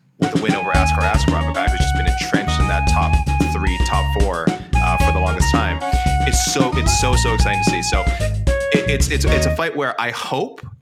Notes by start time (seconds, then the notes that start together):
0.22 F#5, snare
0.35 snare
0.49 G#5, snare
0.74 D#2 C#4 C#5, kick, closed hi-hat
0.88 closed hi-hat
1.00 A#3 A#4, closed hi-hat
1.14 C#2 A#5, kick, snare, closed hi-hat
1.27 D#2, snare
1.39 C#4 C#5, closed hi-hat
1.54 C#4 C#5 F#5, closed hi-hat
1.67 kick, closed hi-hat
1.80 C#2, kick, closed hi-hat
1.95 snare
2.07 kick, closed hi-hat
2.20 snare, closed hi-hat
2.34 F#5, snare
2.47 D#2 D#4 D#5, snare
2.60 C2 G#5, kick, snare, open hi-hat
2.73 C#2, closed hi-hat
2.87 D#2, kick, closed hi-hat
3.01 snare
3.13 kick, closed hi-hat
3.26 C#2 G#5, snare, closed hi-hat
3.40 D#2, snare
3.66 A#5, kick, open hi-hat
3.80 kick, snare, closed hi-hat
3.93 C#2, closed hi-hat
4.20 kick, snare, closed hi-hat
4.33 closed hi-hat
4.47 F#5, snare
4.60 muted fingered electric bass stroke
4.73 A#1 G#5, kick, snare, open hi-hat
4.87 closed hi-hat
5.00 D#2 C#4 C#5, kick, closed hi-hat
5.26 A#3 A#4, closed hi-hat
5.40 C#2 A#5, kick, snare, closed hi-hat
5.53 D#2, snare
5.67 C#4 C#5
5.80 C#4 C#5 F#5, open hi-hat
5.93 kick, closed hi-hat
6.06 C#2, kick, closed hi-hat
6.20 snare, closed hi-hat
6.33 kick, closed hi-hat
6.46 snare, closed hi-hat
6.60 F#5, snare
6.73 D#2 D#4 D#5, snare, closed hi-hat
6.86 F#1 G#5, kick, open hi-hat
6.99 G#1, closed hi-hat
7.13 A#1 A#5, kick, closed hi-hat
7.27 snare, closed hi-hat
7.39 G#5, kick, closed hi-hat
7.52 G#1, closed hi-hat
7.66 A#1, snare
7.80 closed hi-hat
7.93 F5, kick, open hi-hat
8.07 kick, snare, closed hi-hat
8.19 G#1 D#5, closed hi-hat
8.34 closed hi-hat
8.46 C#5, kick, snare, closed hi-hat
8.60 closed hi-hat
8.74 snare
8.86 A#1, closed hi-hat
9.00 C2, kick, snare, open hi-hat
9.13 C#2, closed hi-hat
9.26 D#2 A#3 F#4 C#5 D#5, kick, crash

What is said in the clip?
with a win over Askar Askarov, a guy who's just been entrenched in that top three, top four uh, for the longest time. It's so it's so so exciting to see. So it, it's it's it's a fight where I hope